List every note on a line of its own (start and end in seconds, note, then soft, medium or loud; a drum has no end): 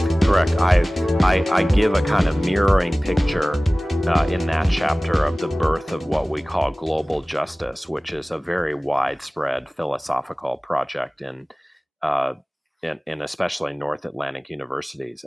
0.00 0.93 E4 medium
0.00 0.93 G4 medium
0.00 0.93 A4 medium
0.00 0.93 C#5 medium
0.10 0.19 E2 medium
0.10 closed hi-hat medium
0.21 0.32 E2 loud
0.21 kick loud
0.21 snare loud
0.21 closed hi-hat medium
0.33 0.44 E2 medium
0.33 closed hi-hat medium
0.47 0.56 E2 loud
0.47 closed hi-hat medium
0.59 0.69 E2 medium
0.59 closed hi-hat medium
0.71 0.81 E1 loud
0.71 kick loud
0.71 closed hi-hat medium
0.84 snare soft
0.84 closed hi-hat medium
0.96 1.05 E2 medium
0.96 1.42 E4 medium
0.96 1.42 G4 medium
0.96 1.42 A4 medium
0.96 1.42 C#5 medium
0.96 closed hi-hat medium
1.08 1.18 E2 medium
1.08 closed hi-hat soft
1.20 1.30 E2 loud
1.20 kick loud
1.20 snare loud
1.20 closed hi-hat medium
1.33 1.42 E2 medium
1.33 closed hi-hat soft
1.45 1.67 E4 medium
1.45 1.67 G4 medium
1.45 1.67 A4 medium
1.45 1.67 C#5 loud
1.45 closed hi-hat loud
1.57 1.67 E2 medium
1.57 closed hi-hat medium
1.70 1.79 D2 loud
1.70 2.90 D4 medium
1.70 2.90 F#4 medium
1.70 2.90 A4 medium
1.70 2.90 B4 medium
1.70 kick loud
1.70 closed hi-hat medium
1.82 closed hi-hat medium
1.94 2.04 D2 medium
1.94 closed hi-hat loud
2.06 2.16 D2 medium
2.06 closed hi-hat medium
2.19 2.28 D2 loud
2.19 kick loud
2.19 snare loud
2.19 closed hi-hat medium
2.31 2.41 D2 medium
2.31 closed hi-hat medium
2.43 2.53 D2 loud
2.43 closed hi-hat medium
2.55 2.65 D2 medium
2.55 closed hi-hat medium
2.68 2.77 D1 loud
2.68 kick loud
2.68 closed hi-hat medium
2.80 closed hi-hat soft
2.92 3.02 D2 medium
2.92 closed hi-hat medium
3.04 3.14 A1 medium
3.04 3.63 D4 medium
3.04 3.63 F#4 medium
3.04 3.63 A4 medium
3.04 3.63 B4 medium
3.04 closed hi-hat medium
3.17 3.27 D1 loud
3.17 kick loud
3.17 snare loud
3.17 closed hi-hat medium
3.29 3.39 D1 medium
3.29 closed hi-hat soft
3.42 closed hi-hat medium
3.54 3.63 D2 medium
3.54 closed hi-hat medium
3.66 3.76 E2 medium
3.66 4.87 E4 medium
3.66 4.87 F#4 medium
3.66 4.87 G4 medium
3.66 4.87 B4 medium
3.66 kick loud
3.66 closed hi-hat medium
3.79 closed hi-hat soft
3.90 4.00 E2 medium
3.90 closed hi-hat loud
4.03 4.13 E2 medium
4.03 closed hi-hat medium
4.15 4.25 E2 loud
4.15 kick loud
4.15 snare loud
4.15 closed hi-hat medium
4.27 4.37 E2 medium
4.27 closed hi-hat medium
4.40 4.49 E2 loud
4.40 closed hi-hat medium
4.52 4.62 E2 medium
4.52 closed hi-hat medium
4.65 4.74 E1 loud
4.65 kick loud
4.65 closed hi-hat medium
4.77 snare soft
4.77 closed hi-hat soft
4.89 4.99 E2 medium
4.89 5.35 E4 medium
4.89 5.35 F#4 medium
4.89 5.35 G4 medium
4.89 5.35 B4 medium
4.89 closed hi-hat medium
5.01 5.11 E2 medium
5.01 closed hi-hat medium
5.14 5.23 E2 loud
5.14 kick loud
5.14 snare loud
5.14 closed hi-hat medium
5.26 5.36 E2 medium
5.26 closed hi-hat medium
5.38 5.60 E4 medium
5.38 5.60 F#4 medium
5.38 5.60 G4 medium
5.38 5.60 B4 loud
5.38 closed hi-hat medium
5.51 5.60 E2 medium
5.51 closed hi-hat soft
5.63 5.73 E2 medium
5.63 6.84 E4 medium
5.63 6.84 F#4 medium
5.63 6.84 G4 medium
5.63 6.84 B4 medium
5.63 kick loud
5.63 closed hi-hat medium
5.75 closed hi-hat medium
5.88 5.97 E2 loud
5.88 closed hi-hat loud
6.00 6.09 E2 medium
6.00 closed hi-hat medium
6.12 6.22 E2 loud
6.12 kick loud
6.12 snare loud
6.12 closed hi-hat medium
6.25 6.34 E2 medium
6.25 closed hi-hat medium
6.37 6.46 E2 loud
6.37 closed hi-hat medium
6.49 6.59 E2 medium
6.49 closed hi-hat medium
6.61 6.71 E1 loud
6.61 kick loud
6.61 closed hi-hat medium
6.74 closed hi-hat medium
6.86 6.96 E2 medium
6.86 7.32 E4 medium
6.86 7.32 F#4 medium
6.86 7.32 G4 medium
6.86 7.32 B4 medium
6.86 closed hi-hat loud
6.98 7.08 E2 medium
6.98 closed hi-hat medium
7.10 7.20 E2 medium
7.10 kick loud
7.10 snare loud
7.10 closed hi-hat medium
7.23 7.33 E2 medium
7.23 closed hi-hat medium
7.35 7.57 E4 medium
7.35 7.57 F#4 medium
7.35 7.57 G4 medium
7.35 7.57 B4 loud
7.35 closed hi-hat loud
7.47 7.57 E2 medium
7.47 closed hi-hat medium
7.60 7.69 E2 medium
7.60 8.80 E4 medium
7.60 8.80 G4 medium
7.60 8.80 A4 medium
7.60 8.80 C#5 medium
7.60 kick loud
7.60 closed hi-hat medium
7.73 closed hi-hat medium
7.84 7.94 E2 medium
7.84 closed hi-hat medium
7.96 8.06 E2 medium
7.96 closed hi-hat medium
8.09 8.18 E2 medium
8.09 kick loud
8.09 snare loud
8.09 closed hi-hat medium
8.21 8.31 E2 medium
8.21 closed hi-hat medium
8.33 8.43 E2 loud
8.33 closed hi-hat medium
8.46 8.55 E2 medium
8.46 closed hi-hat medium
8.58 8.68 E1 loud
8.58 kick loud
8.58 closed hi-hat medium
8.70 snare soft
8.70 closed hi-hat medium
8.82 8.92 E2 medium
8.82 9.29 E4 medium
8.82 9.29 G4 medium
8.82 9.29 A4 medium
8.82 9.29 C#5 medium
8.82 closed hi-hat loud
8.95 9.04 E2 medium
8.95 closed hi-hat soft
9.07 9.17 E2 loud
9.07 kick loud
9.07 snare loud
9.07 closed hi-hat medium
9.19 9.29 E2 medium
9.19 closed hi-hat soft
9.31 9.54 E4 medium
9.31 9.54 G4 medium
9.31 9.54 A4 medium
9.31 9.54 C#5 loud
9.31 closed hi-hat loud
9.44 9.54 E2 medium
9.44 closed hi-hat medium
9.56 9.66 D2 medium
9.56 10.77 D4 medium
9.56 10.77 F#4 medium
9.56 10.77 A4 medium
9.56 10.77 B4 medium
9.56 kick loud
9.56 closed hi-hat medium
9.70 closed hi-hat medium
9.81 9.91 D2 medium
9.81 closed hi-hat loud
9.93 10.03 D2 medium
9.93 closed hi-hat medium
10.06 10.15 D2 loud
10.06 kick loud
10.06 snare loud
10.06 closed hi-hat medium
10.18 10.27 D2 medium
10.18 closed hi-hat medium
10.30 10.40 D2 loud
10.30 closed hi-hat medium
10.43 10.52 D2 medium
10.43 closed hi-hat medium
10.55 10.64 D1 loud
10.55 kick loud
10.55 closed hi-hat medium
10.68 closed hi-hat medium
10.79 10.89 D2 medium
10.79 closed hi-hat loud
10.92 11.01 A1 medium
10.92 11.50 D4 medium
10.92 11.50 F#4 medium
10.92 11.50 A4 medium
10.92 11.50 B4 medium
10.92 closed hi-hat medium
11.04 11.14 D1 medium
11.04 kick loud
11.04 snare loud
11.04 closed hi-hat medium
11.16 11.26 D1 medium
11.16 closed hi-hat medium
11.29 closed hi-hat loud
11.40 11.50 D2 medium
11.40 closed hi-hat medium